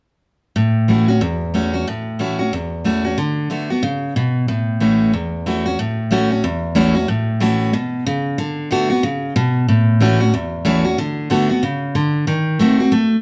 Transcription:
steel-string acoustic guitar
0.56 A2
0.88 E3 A3 C#4 F#4
1.08 C#4 F#4
1.21 E2
1.54 E3 A3 C#4 F#4
1.73 C#4 F#4
1.87 A2
2.19 E3 A3 C#4 F#4
2.39 C#4 F#4
2.53 E2
2.84 E3 A3 C#4 F#4
3.05 C#4 F#4
3.18 D3
3.50 D3 A3 B3 F#4
3.70 B3 F#4
3.83 C#3
4.16 B2
4.48 A2
4.80 E3 A3 C#4 F#4
5.13 E2
5.46 E3 A3 C#4 F#4
5.66 C#4 F#4
5.79 A2
6.11 E3 A3 C#4 F#4
6.30 C#4 F#4
6.44 E2
6.75 E3 A3 C#4 F#4
6.95 C#4 F#4
7.08 A2
7.40 E3 A3 C#4 F#4
7.73 B2
8.06 C#3
8.38 D3
8.71 D3 A3 B3 F#4
8.90 B3 F#4
9.03 C#3
9.36 B2
9.68 A2
10.00 E3 A3 C#4 F#4
10.20 C#4 F#4
10.34 E2
10.65 E3 A3 C#4 F#4
10.85 C#4 F#4
10.98 D3
11.30 D3 A3 B3 F#4
11.49 B3 F#4
11.63 C#3
11.95 D3
12.27 D#3
12.59 D#3 A3 C4 F#4
12.80 C4 F#4
12.92 A3

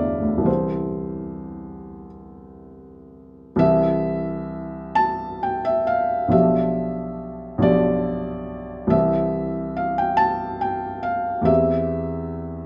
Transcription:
felt piano
Already playing: G1 D2 E2 D3 D5 E5 F5
0.20 D2
0.37 C2
0.43 E3 C4 G4 C5
3.56 C2 E3 C4 G4 E5
4.95 A5
5.43 G5
5.65 E5
5.87 F5
6.28 B1 F3 D4 E5
6.32 G4
7.58 B1 F3 D4
7.62 G4 D5
8.87 C2 E3 C4 G4 E5
9.77 F5
9.98 G5
10.17 A5
10.61 G5
11.03 F5
11.41 E2 E3 C4 E5
11.46 G4

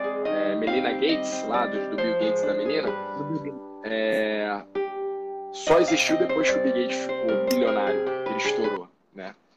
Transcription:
nylon-string guitar
Already playing: G#3 C4 D5
0.04 G#4
0.25 D#3 D#5
0.46 G3
0.67 C4 F5
0.88 G4
1.09 G3 D#5
1.32 C4
1.54 G3 D5
1.75 G4
1.98 F3 C5
2.21 G#3
2.43 D4
2.66 G#4
2.83 G2 G3 D4
2.87 B4
4.75 G4
5.67 C3 D#5
5.87 F5
6.09 C4 D#5
6.29 C5
6.49 G3 D5
6.89 C4
7.09 C5
7.28 G3 A#4
7.47 C5
7.67 C4 A#4
7.87 G#4
8.06 C3 G4
8.26 B4
8.44 D4 G#4
8.64 B4

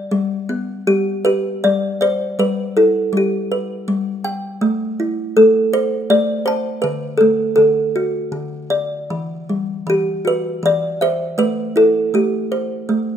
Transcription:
kalimba
Already playing: G3 G4 D5
0.11 G3
0.49 B3
0.87 G3 G4
1.25 G4 B4
1.64 G3 D5
2.01 C5 D5
2.39 G3 B4
2.77 E4 A4
3.13 G3
3.17 G4
3.52 B4
3.88 G3
4.24 G5
4.61 A3
5.00 E4
5.37 A3 A4
5.73 C5
6.10 A3 D5
6.46 C5 A5
6.82 D3 B4
7.17 A3 A4
7.56 D3 A4
7.96 F#4
8.32 D3
8.70 D5
9.10 E3
9.49 G3
9.87 E3 G4
10.25 F#4 B4
10.63 E3 D5
11.01 C5 E5
11.38 A3 B4
11.76 E4 A4
12.14 A3 G4
12.52 C5
12.89 A3

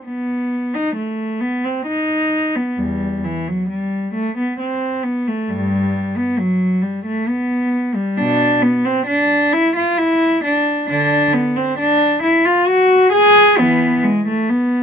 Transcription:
cello
0.06 B3
0.74 D#4
0.96 A3
1.41 B3
1.65 C4
1.87 D#4
2.56 B3
2.78 E2 G3
3.24 E3
3.48 F#3
3.69 G3
4.14 A3
4.37 B3
4.59 C4
5.04 B3
5.28 A3
5.49 G2 G3
6.17 B3
6.38 F#3
6.82 G3
7.05 A3
7.28 B3
7.95 G3
8.17 B2 D4
8.62 B3
8.85 C4
9.06 D4
9.53 E4
9.76 F4
9.98 E4
10.44 D4
10.89 D3 D4
11.34 B3
11.56 C4
11.78 D4
12.23 E4
12.45 F4
12.67 F#4
13.12 G#4
13.58 E3 B3
14.04 G#3
14.27 A3
14.49 B3

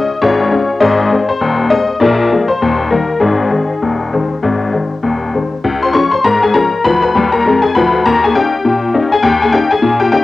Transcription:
honky-tonk piano
Already playing: D#5
0.22 G#1 G#2 F4 G#4 C#5
0.52 G#3 C#4
0.80 G#1 G#2 G#4 C5 D#5
1.12 G#3 C4
1.29 C5
1.41 D#1 D#2
1.70 G#3 C4 D#5
2.00 A#1 A#2 G#4 A#4 D5
2.32 F3 G#3 A#3
2.48 C5
2.61 D#1 D#2
2.91 D#3 G3 A#3 A#4
3.20 G#1 G#2 C4 D#4 G#4
3.50 D#3 G#3 C4
3.82 D#1 D#2
4.13 D#3 G#3 C4
4.43 G#1 G#2
4.73 D#3 G#3 C4
5.03 D#1 D#2
5.34 D#3 G#3 C4
5.64 C#2
5.82 C5 C6
5.93 F3 G#3 C#4 C#5 C#6
6.11 C5 C6
6.24 G#2 A#4 A#5
6.43 G#4 G#5
6.54 F3 G#3 C#4 A#4 A#5
6.84 D2 F3 B4 B5
7.02 B4 B5
7.15 D#2 G3
7.32 A#4 A#5
7.46 F2 G#3
7.62 G#4 G#5
7.75 D2 F3 B4 B5
8.06 D#2 A#4 A#5
8.24 G#4 G#5
8.35 A#3 C#4 D#4 G4 G5
8.65 A#2
8.94 A#3 C#4 D#4
9.12 G#4 G#5
9.23 D#2 G4 G5
9.42 G#4 G#5
9.52 A#3 C#4 D#4 G4 G5
9.71 G#4 G#5
9.82 A#2
10.00 G4 G5
10.12 A#3 C#4 D#4 G4 G5

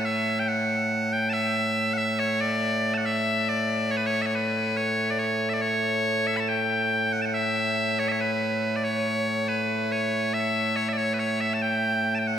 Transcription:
bagpipes
Already playing: A2 A3
0.05 E5
0.39 G5
0.48 F#5
1.13 G5
1.29 E5 A5
1.94 F#5
1.98 E5
2.19 C#5
2.41 D5
2.94 F#5 A5
3.06 E5
3.49 D5
3.91 C#5
3.97 B4
4.06 C#5
4.22 E5
4.26 C#5
4.35 B4
4.77 C#5
5.11 D5
5.19 C#5
5.49 E5
5.53 D5
5.62 C#5
6.27 E5
6.37 A5 B5
6.48 G5
7.13 F#5
7.22 F#5 A5
7.34 E5
7.99 C#5
8.08 C#5 E5
8.20 B4
8.76 D5
8.84 C#5
9.48 B4
9.92 C#5
10.34 E5
10.76 C#5
10.89 D5 E5
10.98 C#5
11.14 B4
11.19 C#5
11.41 E5
11.54 A5
11.62 G5
12.15 G5 A5
12.27 F#5

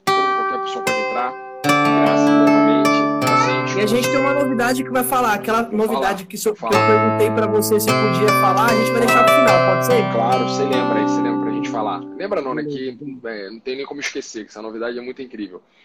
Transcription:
guzheng
0.07 G4
0.87 C5
1.64 D3
1.69 D5
1.85 A3
2.06 D4
2.27 E4
2.47 A4
2.85 D5
3.22 C3
3.27 A4
3.50 C5
4.04 C5
6.72 A2 A4
7.88 C3 C5
8.28 D5
8.68 C5
9.08 E5
9.27 D5
9.47 C3 C5
9.90 G3
10.32 C4
10.73 D4

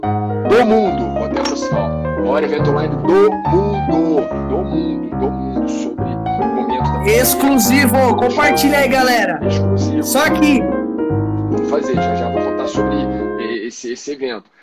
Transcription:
grand piano
0.03 G#2 F#5
0.30 A#4
0.45 G#3 B3 F#4 D#5
0.71 F#5
0.81 E5
0.85 C#2 F5
1.16 D#5
1.31 B3 C#4 D#4 F4 C#5
1.62 C5
1.71 D#2
1.76 D5
2.05 C5
2.17 G3 D4 D#4 B4
2.47 A#4
2.59 A#1 D3 C5
3.02 G3 D4 D#4 A#5
3.32 G#5
3.45 D2 A5
3.74 G5
3.88 F3 C4 D4 E4 E5
4.17 D#5
4.31 C#2
4.71 F3 B3 C#4 D#4
5.12 C2
5.56 A#3 C4 D4 D#4
5.98 A1
6.26 F#5
6.38 A3 A#3 C#4 G4 G#5
6.70 A5
6.80 D2
6.84 A#5
7.13 D5
7.22 C4 D4 F4 F5
7.53 G5
7.65 G2 B3
8.09 G#3 B3 F4 G4
8.43 A#4 D#5 G5
8.53 C2
8.98 A#3 C4 D4 D#4
9.41 G1 G2 G4 A#4
9.45 D5
9.81 A#3 C4 D4 D#4
10.25 C2
10.29 D#4 E4 C5
10.60 C#5
10.67 G#3 A#3 C4 E4
10.72 C5
10.98 D#4 E4 A#4
11.10 G#1
11.50 G#3 A#3 C4 E4 G#4
11.84 C5
11.94 F2 G#4 C5 F5
12.34 G#3 D#4 F4 D#5
12.63 D5
12.74 C2 D#4 G#4 C5
13.20 G#3 D#4 F4

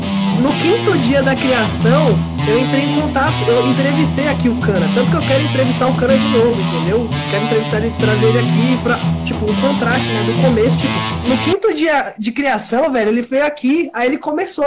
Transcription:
distorted electric guitar
0.02 G2
0.33 E2
0.47 A#2
0.92 E2
1.07 E2
1.22 E2
1.36 A2
1.65 E2
1.80 E2
2.09 E2
2.38 D3
2.82 D3
2.98 E2
3.27 B2
3.72 E2
4.03 E2
4.17 E2
4.32 E2
4.61 E2
4.75 G2
5.05 E2
5.20 A#2
5.64 E2
5.79 E2
5.95 E2
6.09 A2
6.40 E2
6.53 E2
6.83 E2
7.12 D3
7.55 D3
7.71 E2
7.99 B2
8.45 E2
8.75 E2
8.89 E2
9.03 E2
9.33 E2
9.48 G2
9.77 E2
9.91 A#2
10.35 E2
10.51 E2
10.66 E2
10.80 A2
11.09 E2
11.24 A2

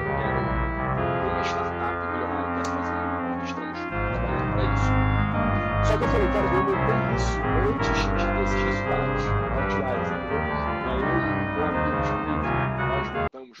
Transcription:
pipe organ
Already playing: G4
0.04 C#2 C#3
0.22 C2 C3 E4
0.40 A#1 A#2
0.76 C2 C3
0.96 F2 F3 F4 G#4
1.33 G4
1.52 G#4
1.70 F4
2.07 D#4
2.27 C#4
2.45 C4
2.64 C#4
2.81 D#4
3.00 C#4
3.17 C4
3.36 C#4
3.56 D#4
3.73 F4
3.90 G#1 G#2 F4 C5
4.08 A#1 A#2
4.27 C2 C3 D#4
4.45 G#1 G#2
4.62 C#4 F5
4.80 C4
5.16 G#3
5.32 G1 G2 A#3 D#5
5.50 F4
5.67 G#1 G#2
5.84 D#4
6.01 A#1 A#2 C#4 C#5
6.19 C4
6.37 C#2 C#3
6.54 C#4
6.71 C2 C3 E4 C5
6.88 F4
7.06 A#1 A#2 G4
7.25 G4
7.42 G#1 G#2 C4 G#4
7.61 C#4
7.78 G1 G2 E4 A#4
8.14 F4 C5
8.50 G4
8.85 F1 F2 G#4
9.04 G1 G2
9.22 G#1 G#2
9.39 A#1 A#2
9.57 G2 G3 G4 B4
9.93 F2 F3 G#4 C5
10.10 D5
10.29 D#2 D#3 G4
10.48 D2 D3
10.65 F4
10.82 B1 B2
11.00 C2 C3 D#4 D#5
11.19 G2 G3
11.54 F2 F3
11.72 D#2 D#3 C5
11.90 C#2 C#3
12.25 D#2 D#3
12.43 C2 C3 F4 G#5
12.78 C#2 C#3 F#4 F#5
13.13 D#2 D#3 G#4 F5

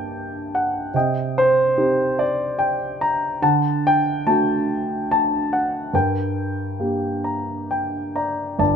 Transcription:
grand piano
Already playing: G2 A#3 D4 G4 D5 G5 A5
0.55 F#5
0.94 C3 D#5 G5
1.38 C5
1.78 C4 D#4 G4
2.19 D5
2.59 G5
3.01 A#5
3.42 D3 F#5 A5
3.87 G5
4.26 A3 D4 F#4 A5
5.11 A5
5.53 F#5
5.93 G2 A#4 G5
6.80 A#3 D4 G4
7.24 A#5
7.71 G5
8.16 D5 A#5
8.59 G1 G2 D5 A5

